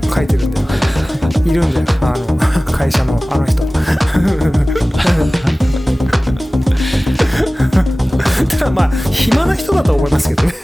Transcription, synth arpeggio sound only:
0.03 D#4
0.16 C4
0.29 C4
0.43 C4
0.56 C4
0.69 C4
0.83 G4
0.96 A#3
1.09 D#4
1.22 C4
1.36 D#4
1.49 D#4
1.62 D#4
1.76 D#4
1.89 A#4
2.02 D4
2.15 G4
2.29 D#4
2.42 D#4
2.55 D#4
2.68 D#4
2.82 D#4
2.95 A#4
3.08 D4
3.21 G4
3.35 D#4
3.48 D#4
3.61 D#4
3.74 D#4
3.88 D#4
4.01 A#4
4.14 D4
4.28 G4
4.41 D#4
4.54 D#4
4.67 D#4
4.81 D4
4.94 D#4
5.07 D#5
5.21 D4
5.34 A#4
5.47 F4
5.60 C4
5.74 C4
5.87 C4
6.00 C4
6.13 G4
6.27 A#3
6.40 D#4
6.53 C4
6.66 C4
6.80 C4
6.93 C4
7.06 C4
7.20 G4
7.33 A#3
7.46 D#4
7.59 C4
7.73 C4
7.86 C4
7.99 C4
8.13 C4
8.26 G4
8.39 A#3
8.52 D#4
8.66 C4
8.79 C4
8.92 C4
9.05 C4
9.19 C4
9.32 G4
9.45 A#3
9.59 D#4
9.72 C4
9.85 D#4
9.98 D#4
10.12 D#4
10.25 D#4
10.38 A#4

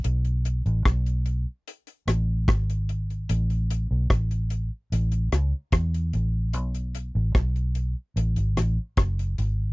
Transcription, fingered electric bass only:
0.05 B1
0.66 A1
0.86 B1
2.07 A1
2.48 G#1
3.30 A1
3.91 B1
4.10 A1
4.92 A1
5.32 C#2
5.73 E2
6.14 A1
6.54 B1
7.15 A1
7.35 B1
8.16 A1
8.37 G#1
8.57 A1
8.98 F#1
9.38 G#1

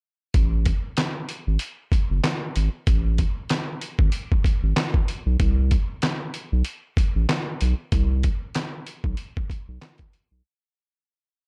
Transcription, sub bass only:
0.35 A1
1.47 G#1
2.10 F#1
2.56 G#1
2.87 A1
3.99 G#1
4.63 G#1
5.26 B1
5.40 C2
6.52 B1
7.16 A1
7.62 B1
7.93 C2
9.04 B1
9.68 B1
10.31 B1

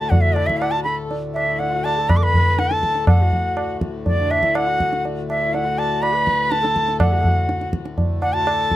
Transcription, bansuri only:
Already playing: A5
0.10 F#5
0.21 E5
0.33 D5
0.46 E5
0.57 F#5
0.71 A5
0.84 B5
1.34 E5
1.59 F#5
1.84 A5
2.09 B5
2.17 D6
2.24 B5
2.59 A5
3.08 F#5
4.07 D5
4.31 E5
4.56 F#5
5.30 E5
5.54 F#5
5.78 A5
6.02 B5
6.51 A5
7.00 F#5
8.22 F#5
8.34 A5

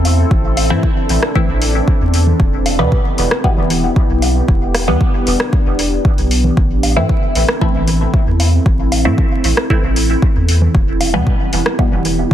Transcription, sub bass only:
Already playing: E2
0.31 A1
0.70 A2
1.09 A1
1.49 A1
2.01 E2
2.40 E1
2.79 E2
3.18 E1
3.57 E1
4.09 B1
4.49 E1
4.88 E2
5.27 E1
5.66 E1
6.18 B1
6.57 A1
6.96 A2
7.35 A1
7.75 A1
8.27 E2
8.66 A1
9.05 A2
9.44 A1
9.83 A1
10.36 E2
10.75 E1
11.14 E2
11.53 E1
11.92 E1

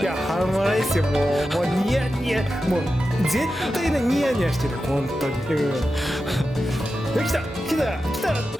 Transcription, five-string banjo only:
0.04 A4
0.14 D5
0.30 D4
0.42 D4
0.55 D4
0.66 D4
0.80 C5
0.91 E5
1.04 D5
1.15 G4
1.28 D4
1.39 G4
1.53 D4
1.64 G4
1.77 B3
1.88 E4
2.02 G4
2.13 G3
2.26 E4
2.37 G4
2.50 C4
2.62 E4
2.75 E3
2.86 B3
2.99 A3
3.11 D#4
3.24 A3
3.36 B3
3.49 D#4
3.61 A3
3.74 D#4
3.85 B3
4.10 G4
4.23 E4
4.34 G3
4.48 G4
4.60 E4
4.73 G3
4.84 A3
4.97 D4
5.08 D4
5.21 A3
5.33 D4
5.46 D4
5.57 D4
5.71 D4
5.82 D4
5.95 A3
6.06 D4
6.20 D4
6.31 A3
6.44 D4
6.55 D4
6.69 A3
6.80 G3
6.85 A3
6.94 E4
7.05 C#4
7.18 A3
7.30 E4
7.44 C#4
7.55 G4
7.69 E4
7.80 D4
8.04 D4
8.18 D4
8.30 G3
8.35 A3
8.43 D4
8.54 D4

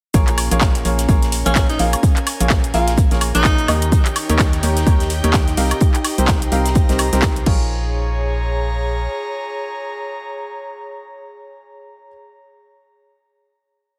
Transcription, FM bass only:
0.14 A#1
0.51 A#1
0.85 A#1
1.09 A#1
1.46 A#1
1.79 A#1
2.40 A#1
2.74 A#1
3.11 A#1
3.35 A#1
3.68 D#2
4.29 D#2
4.63 D#2
4.87 D#2
5.24 D#2
5.57 C2
6.18 C2
6.52 C2
6.89 C2
7.13 C2
7.46 A#1

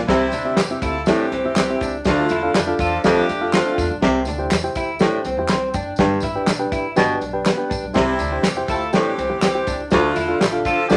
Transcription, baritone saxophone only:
0.09 C3
1.08 A2
2.06 D2
3.05 F2
4.02 C3
5.00 A2
5.99 G2
6.97 B2
7.95 C3
8.94 A2
9.93 D2
10.91 F2

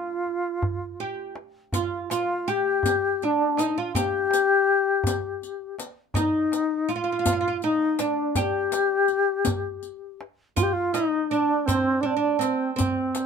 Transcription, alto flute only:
Already playing: F4
1.75 F4
2.11 F4
2.50 G4
3.25 D4
3.60 D#4
3.78 F4
3.96 G4
6.16 D#4
6.92 F4
7.65 D#4
8.00 D4
8.39 G4
10.59 F4 G4
10.73 F4
10.93 D#4
11.30 D4
11.66 C4
12.01 D4
12.05 C4
12.16 D4
12.39 C4
12.75 C4

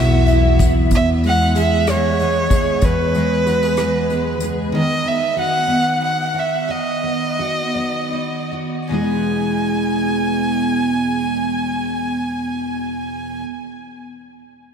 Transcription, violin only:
Already playing: E5
0.95 E5
1.27 F#5
1.59 E5
1.91 C#5
2.84 B4
4.77 D#5
5.07 E5
5.39 F#5
6.04 F#5
6.39 E5
6.71 D#5
8.93 G#5

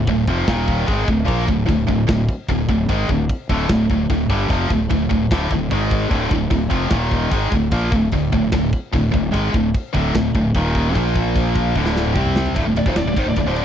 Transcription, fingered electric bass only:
0.08 D1
0.27 F1
0.48 D#1
0.88 G#1
1.08 D1
1.28 A#1
1.48 D1
1.68 D1
1.89 D1
2.08 D1
2.49 D1
2.69 D1
2.89 G#1
3.09 D1
3.50 D1
3.70 D1
3.90 D1
4.10 D1
4.29 G1
4.50 F1
4.71 D1
4.91 D1
5.11 D1
5.31 D1
5.51 D1
5.71 G#1
6.10 D1
6.32 D1
6.51 D1
6.71 F1
6.91 D#1
7.32 G#1
7.52 D1
7.72 A#1
7.92 D1
8.13 D1
8.33 D1
8.52 D1
8.93 D1
9.14 D1
9.34 G#1
9.54 D1
9.95 D1
10.15 D1
10.34 D1
10.55 D#1
10.95 A#1
11.76 D1
12.16 C2
12.56 D1
12.65 D1
12.76 D1
12.86 D#1
12.95 D1
13.05 D1
13.17 G#1
13.26 D1
13.37 D1
13.45 D1

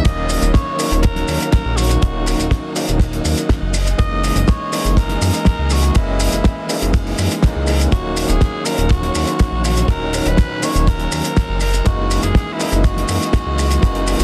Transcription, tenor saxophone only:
0.04 D#5
0.53 C#5
1.02 A#4
1.51 A#4
1.77 F#4
3.98 D#5
4.48 C#5
4.98 A#4
5.73 F#4
5.96 E4
7.92 F#4
8.29 G#4
8.65 A#4
8.91 F#4
9.65 F#4
9.90 A#4
10.27 B4
10.63 C#5
10.88 A#4
11.61 A#4
11.86 F#4
12.23 G#4
12.53 E4
12.85 F#4

